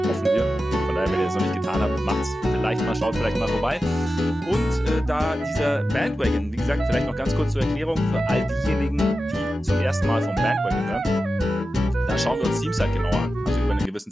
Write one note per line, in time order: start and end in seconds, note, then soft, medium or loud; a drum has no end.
0.00 0.23 F#2 medium
0.00 0.14 C#3 medium
0.00 0.14 E3 medium
0.00 0.14 A3 medium
0.00 0.14 C#4 medium
0.00 0.16 F#4 medium
0.00 2.46 F#4 loud
0.05 0.15 F#4 medium
0.16 0.27 E4 medium
0.25 0.57 C#5 loud
0.37 0.92 C#2 medium
0.37 0.59 C#3 medium
0.37 0.58 E3 medium
0.37 0.59 A3 medium
0.37 0.59 C#4 medium
0.37 0.59 F#4 medium
0.59 0.72 B4 medium
0.71 0.82 C#3 medium
0.71 0.83 E3 medium
0.71 0.83 A3 medium
0.71 0.83 C#4 medium
0.71 0.83 F#4 medium
0.71 1.07 A4 medium
1.06 1.61 F#2 medium
1.06 1.27 C#3 medium
1.06 1.27 E3 medium
1.06 1.27 A3 medium
1.06 1.27 C#4 medium
1.06 1.28 F#4 medium
1.06 1.59 F#4 medium
1.39 1.51 C#3 medium
1.39 1.51 E3 medium
1.39 1.51 A3 medium
1.39 1.52 C#4 medium
1.39 1.52 F#4 medium
1.64 1.95 C#5 medium
1.73 2.30 C#2 medium
1.73 1.95 C#3 medium
1.73 1.95 E3 medium
1.73 1.95 A3 medium
1.73 1.96 C#4 medium
1.73 1.96 F#4 medium
1.97 2.11 B4 medium
2.09 2.20 C#3 medium
2.09 2.20 E3 medium
2.09 2.21 A3 medium
2.09 2.21 C#4 loud
2.09 2.21 F#4 medium
2.09 2.42 A4 medium
2.42 2.99 B1 medium
2.42 2.64 B2 medium
2.42 2.64 F#3 medium
2.42 2.64 A3 medium
2.42 2.65 D#4 medium
2.42 3.56 D#4 loud
2.42 2.65 F#4 medium
2.42 2.96 F#4 medium
2.78 2.89 B2 medium
2.78 2.90 F#3 medium
2.78 2.90 A3 medium
2.78 2.90 D#4 medium
2.78 2.90 F#4 medium
3.01 3.06 C#5 medium
3.12 3.68 F#1 medium
3.12 3.34 B2 medium
3.12 3.34 F#3 medium
3.12 3.34 A3 medium
3.12 3.34 D#4 medium
3.12 3.34 F#4 medium
3.12 3.34 B4 medium
3.35 3.67 B4 medium
3.47 3.58 B2 medium
3.47 3.58 F#3 medium
3.47 3.58 A3 medium
3.47 3.59 D#4 medium
3.47 3.59 F#4 medium
3.71 3.86 G#4 medium
3.82 4.37 E2 medium
3.82 4.03 E3 medium
3.82 4.03 B3 medium
3.82 4.03 D4 medium
3.82 4.54 D4 medium
3.82 4.06 F#4 medium
3.82 4.03 G#4 medium
4.06 4.40 E4 medium
4.17 4.28 E3 medium
4.17 4.28 B3 medium
4.17 4.29 D4 medium
4.17 4.29 G#4 medium
4.42 4.53 G#4 medium
4.52 5.07 B1 medium
4.52 4.72 B2 medium
4.52 4.73 F#3 medium
4.52 4.73 A3 medium
4.52 4.87 C#4 medium
4.52 4.73 D#4 medium
4.52 4.73 F#4 medium
4.52 4.87 A4 medium
4.85 4.97 B2 medium
4.85 4.97 F#3 medium
4.85 4.98 A3 medium
4.85 5.07 D#4 medium
4.85 4.98 D#4 medium
4.85 4.98 F#4 medium
5.06 5.20 B3 medium
5.20 5.54 E2 medium
5.20 5.41 E3 medium
5.20 5.41 B3 medium
5.20 5.41 D4 medium
5.20 5.42 G#4 medium
5.41 5.73 E5 medium
5.55 5.88 G#2 medium
5.55 5.66 E3 medium
5.55 5.66 B3 medium
5.55 5.66 D4 medium
5.55 5.67 G#4 medium
5.75 6.07 B4 medium
5.89 6.23 C#2 medium
5.89 6.10 E3 medium
5.89 6.11 B3 medium
5.89 6.11 D4 medium
5.89 6.11 G#4 medium
6.23 6.57 D2 medium
6.23 6.35 E3 medium
6.23 6.35 B3 medium
6.23 6.35 D4 loud
6.23 6.36 G#4 medium
6.57 6.91 B1 medium
6.57 6.79 E3 medium
6.57 6.79 B3 medium
6.57 6.79 D4 medium
6.57 6.80 G#4 medium
6.80 7.12 E5 loud
6.92 7.25 F#1 medium
6.92 7.03 E3 medium
6.92 7.03 B3 medium
6.92 7.04 D4 medium
6.92 7.04 G#4 medium
7.12 7.45 B4 medium
7.25 7.60 G#1 medium
7.25 7.47 E3 medium
7.25 7.47 B3 medium
7.25 7.47 D4 medium
7.25 7.47 G#4 medium
7.61 7.94 A#1 medium
7.61 7.72 E3 medium
7.61 7.72 B3 medium
7.61 7.73 D4 medium
7.61 7.73 G#4 medium
7.95 8.29 A1 medium
7.95 8.17 E3 medium
7.95 8.17 G3 medium
7.95 8.17 C#4 medium
7.95 8.17 E4 medium
7.95 8.17 A4 medium
8.15 8.48 E5 loud
8.29 8.63 B1 medium
8.29 8.41 E3 medium
8.29 8.41 G3 medium
8.29 8.41 C#4 medium
8.29 8.41 E4 medium
8.29 8.41 A4 medium
8.49 8.82 C#5 medium
8.64 8.98 C#2 medium
8.64 8.86 E3 medium
8.64 8.86 G3 medium
8.64 8.86 C#4 medium
8.64 8.86 E4 medium
8.64 8.86 A4 medium
8.98 9.32 D2 medium
8.98 9.10 E3 medium
8.98 9.10 G3 medium
8.98 9.10 C#4 medium
8.98 9.10 E4 medium
8.98 9.11 A4 loud
8.98 9.20 E5 medium
9.19 9.34 C#5 medium
9.32 9.67 E2 medium
9.32 9.55 E3 medium
9.32 9.55 B3 medium
9.32 9.55 D4 medium
9.32 9.55 G#4 medium
9.32 9.53 D5 medium
9.54 9.70 F#4 soft
9.67 10.01 F#2 medium
9.67 9.79 E3 medium
9.67 9.79 B3 medium
9.67 9.80 D4 medium
9.67 9.80 G#4 loud
9.67 9.91 B4 medium
9.89 10.03 D5 medium
10.02 10.36 G#2 medium
10.02 10.23 E3 medium
10.02 10.23 B3 medium
10.02 10.24 D4 medium
10.02 10.24 G#4 medium
10.02 10.25 C#5 medium
10.23 10.39 E5 medium
10.37 10.70 B2 medium
10.37 10.48 E3 medium
10.37 10.48 B3 medium
10.37 10.48 D4 medium
10.37 10.48 G#4 medium
10.37 10.59 G#5 loud
10.57 10.73 F5 loud
10.70 10.91 A2 medium
10.70 10.92 E3 medium
10.70 10.92 G3 medium
10.70 10.92 C#4 medium
10.70 10.92 E4 medium
10.70 10.92 A4 medium
10.70 10.83 F#5 medium
10.81 10.96 G5 medium
10.92 11.05 F#5 medium
10.92 muted upright bass stroke soft
11.04 11.39 G2 medium
11.04 11.16 E3 medium
11.04 11.17 G3 medium
11.04 11.17 C#4 medium
11.04 11.17 E4 medium
11.04 11.17 A4 medium
11.04 11.27 E5 medium
11.25 11.41 C#5 medium
11.39 11.73 E2 medium
11.39 11.61 E3 medium
11.39 11.61 G3 medium
11.39 11.62 C#4 medium
11.39 11.62 E4 medium
11.39 11.62 A4 medium
11.39 11.61 B4 medium
11.60 11.75 E4 medium
11.74 12.08 B1 medium
11.74 11.86 E3 medium
11.74 11.86 G3 medium
11.74 11.86 C#4 medium
11.74 11.86 E4 medium
11.74 11.94 G4 medium
11.74 11.87 A4 medium
11.94 12.12 B4 medium
12.09 12.28 A#1 medium
12.09 12.30 E3 medium
12.09 12.30 A#3 medium
12.09 12.30 C#4 medium
12.09 12.31 G4 medium
12.09 12.31 A#4 medium
12.09 12.29 C#5 loud
12.30 12.47 A#4 medium
12.30 muted upright bass stroke soft
12.43 12.77 A1 medium
12.43 12.55 E3 medium
12.43 12.55 A#3 medium
12.43 12.55 C#4 medium
12.43 12.65 G4 medium
12.43 12.56 G4 medium
12.43 12.56 A#4 medium
12.65 12.81 A4 medium
12.78 13.11 G1 medium
12.78 12.99 E3 medium
12.78 13.00 A#3 medium
12.78 13.00 C#4 medium
12.78 13.00 G4 medium
12.78 12.98 A#4 medium
12.78 13.00 A#4 medium
12.99 13.15 A4 medium
13.12 13.46 A#1 medium
13.12 13.23 E3 medium
13.12 13.24 A#3 medium
13.12 13.24 C#4 medium
13.12 13.24 G4 loud
13.12 13.34 G4 medium
13.12 13.24 A#4 loud
13.35 13.50 F#4 medium
13.46 13.80 B1 medium
13.46 13.67 E3 medium
13.46 13.68 B3 medium
13.46 13.68 D4 medium
13.46 13.68 G#4 medium
13.46 13.69 G#4 medium
13.70 13.77 D4 medium
13.79 13.86 C#2 medium
13.79 13.86 E3 medium
13.79 13.86 B3 medium
13.79 13.86 D4 loud
13.79 13.86 G#4 medium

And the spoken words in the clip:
hoffen wir. Von daher, wenn ihr es noch nicht getan habt, macht's vielleicht mal, schaut vielleicht mal vorbei. Und äh, da dieser Bandwagon, wie gesagt, vielleicht noch ganz kurz zur Erklärung für all diejenigen, die zum ersten Mal vom Bandwagon hören. Da schauen wir uns Teams halt genauer an. Also über einen gewissen